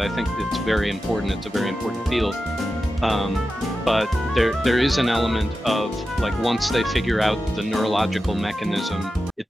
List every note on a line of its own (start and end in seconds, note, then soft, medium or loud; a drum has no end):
0.00 0.31 A#1 loud
0.00 2.04 C3 medium
0.00 2.04 F3 medium
0.00 4.08 A#3 medium
0.00 0.34 C4 medium
0.00 2.04 C4 medium
0.00 0.35 D4 medium
0.00 2.04 D4 medium
0.00 0.35 F4 medium
0.00 0.35 A4 medium
0.00 0.26 A#4 medium
0.00 kick loud
0.00 hi-hat pedal medium
0.00 ride medium
0.26 0.74 C5 medium
0.26 kick medium
0.26 snare soft
0.26 hi-hat pedal medium
0.26 ride medium
0.40 0.49 A#1 medium
0.40 ride medium
0.51 0.63 A#1 loud
0.51 0.86 C4 medium
0.51 0.86 D4 medium
0.51 0.86 F4 medium
0.51 0.86 G4 medium
0.51 snare loud
0.51 hi-hat pedal medium
0.51 ride medium
0.66 0.75 A#1 medium
0.77 0.88 A1 medium
0.77 kick medium
0.77 hi-hat pedal medium
0.77 ride medium
0.91 snare soft
0.91 ride medium
1.03 1.15 A#1 medium
1.03 1.38 C4 medium
1.03 1.38 D4 medium
1.03 1.38 F4 medium
1.03 1.38 G4 medium
1.03 hi-hat pedal medium
1.03 ride medium
1.18 1.27 A#1 medium
1.28 1.40 A#1 medium
1.28 kick medium
1.28 hi-hat pedal medium
1.28 ride soft
1.42 muted fretless electric bass stroke soft
1.42 ride medium
1.54 1.67 A#2 medium
1.54 1.89 C4 medium
1.54 1.89 D4 medium
1.54 1.90 F4 medium
1.54 1.90 A#4 medium
1.54 2.10 C5 medium
1.54 snare loud
1.54 hi-hat pedal medium
1.54 ride medium
1.70 muted fretless electric bass stroke soft
1.80 2.01 A#2 medium
1.80 hi-hat pedal medium
1.80 ride medium
1.94 ride medium
2.05 2.26 D#2 loud
2.05 4.10 C#3 medium
2.05 4.10 G3 medium
2.05 2.41 A#3 medium
2.05 2.41 C#4 medium
2.05 6.14 C#4 medium
2.05 4.10 D#4 medium
2.05 2.41 G4 medium
2.05 2.41 A4 medium
2.05 2.33 D#5 medium
2.05 kick loud
2.05 hi-hat pedal medium
2.05 ride medium
2.20 kick medium
2.31 2.83 F5 medium
2.31 hi-hat pedal medium
2.31 ride medium
2.46 2.55 D#2 medium
2.46 snare soft
2.46 ride medium
2.58 2.69 G2 loud
2.58 2.93 A#3 medium
2.58 2.93 C#4 medium
2.58 2.93 G4 medium
2.58 2.93 C5 medium
2.58 snare loud
2.58 hi-hat pedal medium
2.58 ride medium
2.72 2.81 D#2 medium
2.83 3.10 D#2 medium
2.83 kick medium
2.83 hi-hat pedal medium
2.83 ride medium
2.98 kick medium
3.09 3.20 C#2 medium
3.09 3.44 A#3 medium
3.09 3.44 C#4 medium
3.09 3.44 G4 medium
3.09 3.45 A#4 medium
3.09 hi-hat pedal medium
3.09 ride medium
3.23 3.33 A#1 medium
3.35 3.46 C#2 medium
3.35 3.51 A4 loud
3.35 kick medium
3.35 hi-hat pedal medium
3.35 ride medium
3.50 3.63 F#4 medium
3.50 ride medium
3.61 3.81 A#1 medium
3.61 3.96 A#3 medium
3.61 3.96 C#4 medium
3.61 3.77 G4 medium
3.61 3.96 G4 medium
3.61 3.96 A4 medium
3.61 snare loud
3.61 hi-hat pedal medium
3.61 ride medium
3.75 3.90 A4 medium
3.86 3.97 A#1 medium
3.86 4.05 A#4 medium
3.86 hi-hat pedal medium
3.86 ride medium
4.01 4.16 C5 loud
4.01 ride medium
4.12 4.44 D2 loud
4.12 6.16 D3 medium
4.12 6.16 F#3 medium
4.12 4.47 B3 medium
4.12 6.16 B3 medium
4.12 6.16 E4 medium
4.12 4.47 E4 medium
4.12 4.47 F#4 medium
4.12 4.48 A4 medium
4.12 4.30 B4 medium
4.12 kick loud
4.12 hi-hat pedal medium
4.12 ride medium
4.29 4.41 C#5 loud
4.38 4.56 D5 medium
4.38 kick medium
4.38 snare soft
4.38 hi-hat pedal medium
4.38 ride medium
4.52 4.62 D2 medium
4.52 4.67 E5 medium
4.52 ride medium
4.64 4.75 D2 loud
4.64 4.99 B3 medium
4.64 4.99 E4 medium
4.64 4.99 F#4 medium
4.64 4.99 A4 medium
4.64 4.82 F#5 loud
4.64 snare loud
4.64 hi-hat pedal medium
4.64 ride medium
4.78 4.87 D2 medium
4.78 4.92 A4 medium
4.89 5.01 B1 medium
4.89 5.07 D5 loud
4.89 kick medium
4.89 hi-hat pedal medium
4.89 ride medium
5.04 5.18 F#5 loud
5.04 snare soft
5.04 ride medium
5.15 5.26 D2 medium
5.15 5.50 B3 medium
5.15 5.50 E4 medium
5.15 5.51 F#4 medium
5.15 5.51 A4 medium
5.15 5.30 E5 medium
5.15 hi-hat pedal medium
5.15 ride medium
5.29 5.39 D2 medium
5.29 5.37 B4 medium
5.41 5.52 D2 medium
5.41 kick medium
5.41 hi-hat pedal medium
5.41 ride medium
5.55 muted fretless electric bass stroke soft
5.55 ride medium
5.66 5.78 D3 medium
5.66 6.02 B3 loud
5.66 6.02 E4 medium
5.66 6.02 F#4 medium
5.66 6.02 A4 loud
5.66 snare loud
5.66 hi-hat pedal medium
5.66 ride medium
5.81 muted fretless electric bass stroke soft
5.92 6.13 G#1 medium
5.92 hi-hat pedal medium
5.92 ride medium
6.06 6.21 B4 medium
6.06 snare soft
6.06 ride medium
6.18 6.38 G1 loud
6.18 7.20 C#3 medium
6.18 7.20 F3 medium
6.18 7.20 G3 medium
6.18 8.22 A#3 medium
6.18 6.53 C#4 medium
6.18 7.20 F4 medium
6.18 6.53 F4 medium
6.18 6.54 G4 medium
6.18 6.35 A#4 medium
6.18 6.54 A#4 medium
6.18 kick loud
6.18 hi-hat pedal medium
6.18 ride medium
6.32 6.45 G#4 medium
6.32 kick medium
6.32 snare soft
6.43 6.60 G4 medium
6.43 hi-hat pedal medium
6.43 ride medium
6.58 6.67 G1 medium
6.58 6.71 G#4 medium
6.58 ride medium
6.69 6.81 A#1 loud
6.69 7.05 C#4 medium
6.69 7.05 F4 medium
6.69 7.05 G4 medium
6.69 6.83 A#4 medium
6.69 7.05 A#4 medium
6.69 snare loud
6.69 hi-hat pedal medium
6.69 ride medium
6.83 6.93 G1 loud
6.83 6.90 C#5 loud
6.95 7.22 B1 medium
6.95 kick medium
6.95 hi-hat pedal medium
6.95 ride medium
7.10 kick medium
7.21 7.33 C2 loud
7.21 8.23 C3 medium
7.21 8.23 E3 medium
7.21 8.23 G#3 medium
7.21 7.56 D#4 medium
7.21 7.56 E4 medium
7.21 7.56 G#4 medium
7.21 7.57 A#4 loud
7.21 8.23 D#5 medium
7.21 hi-hat pedal medium
7.21 ride medium
7.37 7.45 G#1 medium
7.47 7.58 A#1 medium
7.47 kick medium
7.47 hi-hat pedal medium
7.47 ride medium
7.62 ride medium
7.73 7.97 G#2 medium
7.73 8.07 D#4 loud
7.73 8.08 E4 medium
7.73 8.08 G#4 medium
7.73 8.08 C5 loud
7.73 snare loud
7.73 hi-hat pedal medium
7.73 ride medium
7.99 8.22 F#2 medium
7.99 hi-hat pedal medium
7.99 ride medium
8.13 ride medium
8.24 8.44 F2 medium
8.24 kick loud
8.24 ride medium
8.39 ride medium
8.50 8.79 C5 medium
8.50 muted fretless electric bass stroke soft
8.50 snare soft
8.50 hi-hat pedal medium
8.64 8.74 F3 medium
8.64 ride medium
8.75 9.01 C4 medium
8.75 9.01 D#4 medium
8.75 9.01 G4 medium
8.75 9.01 G#4 medium
8.75 8.93 A#4 medium
8.75 snare medium
8.75 ride medium
8.89 8.99 F2 medium
8.89 9.02 G#4 medium
8.89 ride soft
9.01 9.14 F4 medium
9.01 hi-hat pedal medium
9.15 9.30 F2 medium
9.15 9.30 C4 medium
9.15 9.30 D#4 medium
9.15 9.30 G4 medium
9.15 9.30 A#4 medium
9.15 kick medium
9.15 ride medium
9.27 ride medium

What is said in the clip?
i think it's very important it's a very important field um but there there is an element of like once they figure out the neurological mechanism it